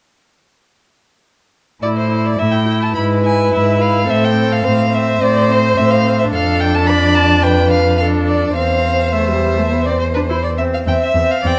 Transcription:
1.82 cello A2, viola E4, violin D5
1.97 violin C5
2.11 viola E4
2.26 violin D5
2.39 cello A2, viola E4, violin E5
2.51 violin G5
2.68 viola E4
2.82 violin A5
2.95 cello G#2, viola E4, violin B4 B5
3.24 viola E4, violin G#5
3.52 cello G#2, viola E4, violin E5
3.80 viola E4, violin F5
4.07 cello A2, viola C4, violin A4 E5
4.24 violin G5
4.36 viola C4
4.52 violin F5
4.64 cello A2, viola C4, violin C5
4.92 viola C4, violin E5
5.21 cello A2, viola C4, violin D5
5.49 viola C4, violin C5
5.77 cello A2, viola C4, violin E5
5.91 violin F5
6.04 viola C4
6.19 violin E5
6.31 cello F2, viola D4, violin A4 F5
6.60 violin G5
6.74 violin A5
6.87 violin D5 B5
7.15 violin A5
7.42 violin B4 G5
7.71 violin F5
7.98 viola D4, violin A4 F5
8.27 violin D5
8.56 cello E2, viola C4, violin C5 F5
9.12 viola A3, violin E5
9.28 viola G3
9.58 viola A3
9.71 viola B3
9.85 viola C4, violin D5
9.99 violin C5
10.14 viola D4, violin B4
10.29 viola E4, violin C5
10.44 violin D5
10.58 viola C4, violin E5
10.74 violin F5
10.86 cello E2, viola C4, violin E5 G5
11.03 violin E5
11.15 cello E2, viola C4
11.31 violin F5
11.44 cello E2, viola C4, violin D5 G5

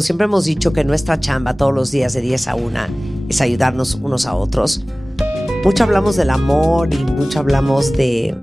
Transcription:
0.56 upright bass G#1, tine electric piano D#3 G#3 C#4 F4
1.14 upright bass F#1
1.59 upright bass G#2
1.89 muted upright bass stroke
2.02 upright bass G#1
2.47 upright bass G#1
2.88 upright bass G#1, tine electric piano D#3 G#3 C#4 F4
3.45 upright bass F#1
3.90 upright bass G#2
4.19 muted upright bass stroke
4.32 upright bass G#1
4.76 upright bass G#1
5.19 upright bass G#1, nylon-string guitar D#5, kick, crash
5.34 tine electric piano D#3 G#3 C#4 F#4, snare, closed hi-hat
5.47 upright bass G#1, nylon-string guitar B4, closed hi-hat
5.63 kick, closed hi-hat
5.76 upright bass F#1, nylon-string guitar A#4, snare, closed hi-hat
5.92 tine electric piano D#3 G#3 C#4 F#4, closed hi-hat
6.06 upright bass G#1, snare, closed hi-hat
6.21 upright bass C#2, nylon-string guitar G#4
6.34 nylon-string guitar G#4, closed hi-hat
6.50 tine electric piano D#3 G#3 C#4 F#4, closed hi-hat
6.63 closed hi-hat
6.78 closed hi-hat
6.92 nylon-string guitar F#4, snare, closed hi-hat
7.07 upright bass D#2, tine electric piano D#3 G#3 C#4 F#4, kick, closed hi-hat
7.20 open hi-hat
7.37 closed hi-hat
7.50 upright bass G#1, nylon-string guitar G#4, kick, closed hi-hat
7.65 tine electric piano D#3 G#3 C#4 G#4, muted upright bass stroke, snare, closed hi-hat
7.79 upright bass G#1, nylon-string guitar A#4, closed hi-hat
7.94 kick, closed hi-hat

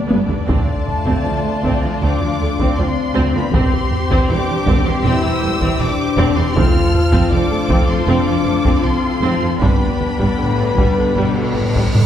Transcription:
Already playing: viola section D4, violin section G4 D5
0.08 double bass section G1, cello section G2, viola section B3, taiko high
0.27 cello section G2, viola section D3, taiko low
0.46 double bass section D2, cello section D2, french horn section A3, viola section C4, violin section F4 A5, taiko
0.68 taiko low
0.87 taiko low
1.05 cello section D2, viola section C4, taiko
1.24 double bass section D2, cello section D2, viola section F3
1.45 cello section D2, viola section A3
1.63 double bass section D2, cello section D2, viola section C4, taiko
1.83 cello section D2, viola section F3
2.02 cello section D2, double bass section D2, viola section C4, french horn section D4, violin section D6
2.20 cello section D2, viola section F3
2.40 double bass section D2, cello section D2, viola section A3
2.59 cello section D2, viola section C4, taiko
2.78 cello section D2, double bass section D2, viola section F3, french horn section C4, violin section C6
3.15 double bass section D2, cello section D2, viola section C4
3.34 cello section D2, viola section F3, french horn section B3, violin section B5
3.52 double bass section E1, cello section E2, french horn section C4, viola section C4 G4, violin section G4 C5 C6, taiko
3.73 taiko low
3.92 taiko low
4.11 cello section E2, viola section C4, taiko
4.29 double bass section E1, cello section E2, viola section E3, french horn section D4, violin section D6
4.48 cello section E2, viola section G3
4.66 double bass section E1, cello section E2, viola section C4, taiko
4.85 cello section E2, viola section E3, french horn section C4, violin section C6
5.03 double bass section E1, cello section E2, viola section C4, french horn section E4, violin section E6
5.22 cello section E2, viola section E3
5.42 double bass section E1, cello section E2, viola section G3
5.61 cello section E2, viola section C4, taiko
5.79 double bass section E1, cello section E2, viola section E3, french horn section D4, violin section D6
6.17 double bass section E1, cello section E2, viola section C4
6.37 cello section E2, viola section E3, french horn section C4, violin section C6
6.55 double bass section F1, cello section F2, viola section C4 F4, french horn section F4, violin section A4 F6, taiko
6.76 taiko low
6.94 taiko low
7.12 cello section F2, viola section C4, taiko
7.31 double bass section F1, cello section F2, viola section F3, french horn section D4, violin section D6
7.50 cello section F2, viola section A3
7.69 double bass section F1, cello section F2, viola section C4, taiko
7.88 cello section F2, viola section F3, french horn section C4, violin section C6
8.06 double bass section F1, cello section F2, viola section C4, french horn section D4, violin section D6
8.26 cello section F2, viola section F3
8.45 double bass section F1, cello section F2, viola section A3
8.64 cello section F2, viola section C4, taiko
8.83 double bass section F1, cello section F2, viola section F3, french horn section C4, violin section C6
9.22 double bass section F1, cello section F2, viola section C4
9.42 cello section F2, viola section F3
9.61 double bass section G1, cello section G2, viola section G3 D4, french horn section B3, violin section G4 B4 B5, taiko, cymbal swell
9.81 taiko low
10.01 taiko low
10.19 cello section G2, viola section G3, taiko
10.38 double bass section G1, cello section A2, viola section D3
10.58 viola section D3
10.77 double bass section G1, cello section G2, viola section G3, taiko
10.97 viola section D3
11.16 double bass section G1, cello section B2, viola section G3
11.37 viola section D3
11.55 double bass section G1, cello section A2, viola section D3
11.74 viola section G3, taiko
11.94 double bass section G1, cello section G2, viola section D3, taiko low-mid

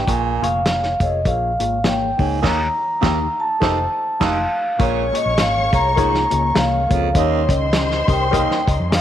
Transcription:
0.07 fingered electric bass A#1, baritone saxophone A#2, reed electric piano A#2 A#3 F4 G#4 C#5, vibraphone G#5, kick, closed hi-hat
0.42 fingered electric bass F1, reed electric piano A#3 F4 G#4 C#5, vibraphone F5, closed hi-hat
0.66 reed electric piano A#3 F4 G#4 C#5, snare, closed hi-hat
0.83 snare
1.00 fingered electric bass F1, reed electric piano A#3 F4 G#4 C#5, vibraphone D#5, kick, closed hi-hat
1.25 fingered electric bass A#1, reed electric piano A#3 F4 G#4 C#5, vibraphone F5, kick, closed hi-hat
1.59 fingered electric bass G#1, reed electric piano A#3 F4 G#4 C#5, closed hi-hat
1.84 reed electric piano A#3 F4 G#4 C#5, snare, closed hi-hat
1.88 vibraphone G5
2.17 fingered electric bass C#2, baritone saxophone G#2, reed electric piano A#3 F4 G#4 C#5, kick, open hi-hat
2.21 vibraphone G#5
2.42 baritone saxophone D#2, fingered electric bass D#2, reed electric piano D#3 A#3 D#4 G4 C#5, vibraphone A#5, kick, snare, crash
3.01 baritone saxophone D#2, fingered electric bass D#2, reed electric piano A#3 D#4 G4 C#5, kick, snare
3.40 vibraphone A5
3.60 fingered electric bass F1, baritone saxophone D#2, reed electric piano A3 D#4 F4 C5, kick, snare
4.20 fingered electric bass F1, baritone saxophone D#2, reed electric piano A3 D#4 F4 C5, vibraphone F5, kick, snare, crash
4.78 fingered electric bass A#1, baritone saxophone A#2, reed electric piano A#2 A#3 F4 G#4 C#5, tonewheel organ G#3 A#3 C#4, string section C#5 C#6, vibraphone C#5, kick, closed hi-hat
5.12 reed electric piano A#3 F4 G#4 C#5, vibraphone D#5, closed hi-hat
5.26 fingered electric bass A#1
5.38 fingered electric bass G#1, reed electric piano A#3 F4 G#4 C#5, vibraphone F5, snare, closed hi-hat
5.72 fingered electric bass C2, reed electric piano A#3 F4 G#4 C#5, vibraphone A#5, kick, closed hi-hat
5.96 baritone saxophone G#2, reed electric piano A#3 F4 G#4 C#5, kick, closed hi-hat
6.14 snare
6.30 fingered electric bass C#2, reed electric piano A#3 F4 G#4 C#5, closed hi-hat
6.54 fingered electric bass C2, reed electric piano A#3 F4 G#4 C#5, vibraphone F5, snare, closed hi-hat
6.89 fingered electric bass C#2, baritone saxophone F2, reed electric piano A#3 F4 G#4 C#5, kick, closed hi-hat
7.14 fingered electric bass D#2, baritone saxophone D#2, reed electric piano D#3 C#4 G4 A#4 D#5, tonewheel organ G3 D#4, string section C5 C6, vibraphone C#5, kick, closed hi-hat
7.49 fingered electric bass C#2, reed electric piano C#4 G4 A#4 D#5, kick, closed hi-hat
7.53 vibraphone D#5
7.73 reed electric piano C#4 G4 A#4 D#5, snare, closed hi-hat
7.91 snare
8.07 fingered electric bass C2, reed electric piano C#4 G4 A#4 D#5, kick, closed hi-hat
8.12 vibraphone G5
8.31 baritone saxophone D#2, reed electric piano C#4 G4 A#4 D#5, kick, closed hi-hat
8.51 snare
8.67 fingered electric bass C#2, reed electric piano C#4 G4 A#4 D#5, kick, closed hi-hat
8.79 fingered electric bass F2
8.90 reed electric piano C#4 G4 A#4 D#5, vibraphone F5, snare, closed hi-hat

